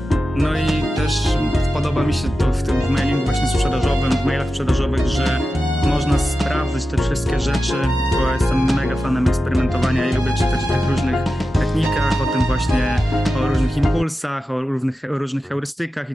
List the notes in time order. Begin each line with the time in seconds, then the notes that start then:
Already playing: F3 C#4 F4 G#4 A#4 C5 C#5
0.10 F1 C3 G#3 D#4 F4 G#4 C5, kick, closed hi-hat
0.39 D#4 F4 G#4 A#4 D#5, kick, closed hi-hat
0.54 F1 F5
0.68 snare, clap, closed hi-hat
0.82 D#4 F4 G#4 D#5
0.97 G#1 G#5, snare, closed hi-hat
1.25 D#4 F4 G#4 C5 F5, kick, closed hi-hat
1.53 F1 D#4 F4 G#4 D#5, kick, closed hi-hat
1.83 closed hi-hat, high tom
1.96 D#4 F4 G#4 D#5, mid tom
2.12 mid tom, open hi-hat
2.26 floor tom
2.39 F#1 C#3 F#3 A#3 C#4 F4 F#4 A#4 C#5, kick, closed hi-hat
2.68 F4 F#4 A#4 C5 D#5, kick, closed hi-hat
2.83 F#1 F5
2.97 snare, clap, closed hi-hat
3.10 F4 F#4 A#4 C#5
3.26 G#1 F#5, closed hi-hat
3.54 F4 F#4 A#4 C#5, kick, closed hi-hat
3.82 F#1 F4 F#4 A#4 C#5 F5, kick, closed hi-hat
4.11 snare, clap, closed hi-hat
4.25 F4 F#4 A#4 C#5
4.40 open hi-hat
4.68 C#2 G#2 F3 G#3 D#4 F4 G#4 C#5, kick, closed hi-hat
4.97 D#4 F4 G#4 C#5 D#5, kick, closed hi-hat
5.12 C#2 F5
5.26 snare, clap, closed hi-hat
5.40 D#4 F4 G#4 C#5
5.55 D#2 F#5, closed hi-hat
5.82 D#4 F4 G#4 C#5, kick, closed hi-hat
6.11 C#2 D#4 F4 G#4 C#5 F5, kick, closed hi-hat
6.19 F#5
6.27 F5
6.40 snare, clap, closed hi-hat
6.54 D#4 F4 G#4 C#5
6.69 open hi-hat
6.97 A#1 F3 A#3 F4 G#4 A#4 C#5, kick, closed hi-hat
7.26 F4 G#4 A#4 C#5 F#5, kick, closed hi-hat
7.40 A#1 G#5
7.54 snare, clap, closed hi-hat
7.68 F4 G#4 A#4 C5
7.83 C2 A#5, closed hi-hat
8.11 F4 G#4 A#4 C5, kick, closed hi-hat
8.40 A#1 F4 G#4 A#4 C5 G#5, kick, closed hi-hat
8.69 snare, clap, closed hi-hat
8.83 F4 G#4 A#4 C#5
8.98 open hi-hat
9.25 F1 C3 D#3 F3 C4 F4 G#4 C5 D#5, kick, closed hi-hat
9.54 F4 G#4 C5 D#5, kick, closed hi-hat
9.69 F1 F5
9.83 D#5, snare, clap, closed hi-hat
9.97 F4 G#4 C5 D#5
10.12 G#1 G#5, snare, closed hi-hat
10.40 F4 G#4 C5 F5, kick, snare, closed hi-hat
10.55 snare
10.69 F1 F4 G#4 C5 D#5, closed hi-hat
10.83 snare
10.97 F5, snare, closed hi-hat
11.11 F4 G#4 C5 F5
11.26 A#5, snare, open hi-hat
11.40 snare
11.54 G#1 G#2 C3 D#3 G#3 D#4 G#4 C5 D#5, kick, crash, ride
11.83 D#4 G#4 C5 D#5 A#5, ride
11.98 G#1
12.11 snare, clap, ride
12.26 D#4 G#4 C5 D#5
12.40 A#1, kick, ride
12.69 D#4 G#4 C5 D#5 G#5, kick, ride
12.98 G#1 F5, kick, ride
13.12 D#4 G#4 C5 F5
13.26 D#5, snare, clap, ride
13.40 D#4 G#4 C5 F#5
13.54 kick, ride
13.83 G#1 G#2 D#3 D#4 F#4 G#4 C5 F5, kick, ride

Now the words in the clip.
No i też podoba mi się to w tym w mailingu właśnie sprzedażowym, w mailach sprzedażowych, że można sprawdzać te wszystkie rzeczy, bo ja jestem mega fanem eksperymentowania i lubię czytać o tych różnych technikach, o tym właśnie, o różnych impulsach, o różnych, o różnych heurystykach i